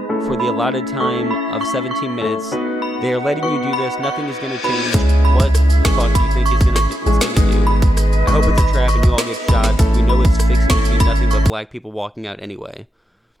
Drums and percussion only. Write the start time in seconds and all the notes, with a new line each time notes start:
4.94 kick, closed hi-hat, maracas
5.09 maracas
5.40 kick, maracas
5.54 cross-stick, closed hi-hat, maracas
5.70 maracas
5.85 kick, snare, maracas
6.00 maracas
6.15 kick, closed hi-hat, maracas
6.31 maracas
6.46 maracas
6.61 kick, maracas
6.76 cross-stick, snare, closed hi-hat, maracas
6.91 maracas
7.06 maracas
7.21 snare, maracas
7.37 kick, closed hi-hat, maracas
7.52 maracas
7.82 kick, maracas
7.97 cross-stick, closed hi-hat, maracas
8.12 maracas
8.28 maracas
8.43 maracas
8.58 kick, closed hi-hat, maracas
8.73 maracas
8.88 maracas
9.03 kick, maracas
9.18 cross-stick, snare, closed hi-hat, maracas
9.34 maracas
9.48 kick, maracas
9.63 snare, maracas
9.79 kick, closed hi-hat, maracas
9.94 maracas
10.25 kick, maracas
10.39 cross-stick, closed hi-hat, maracas
10.55 maracas
10.70 kick, snare, maracas
10.85 maracas
11.00 kick, closed hi-hat, maracas
11.15 maracas
11.31 maracas
11.46 kick, maracas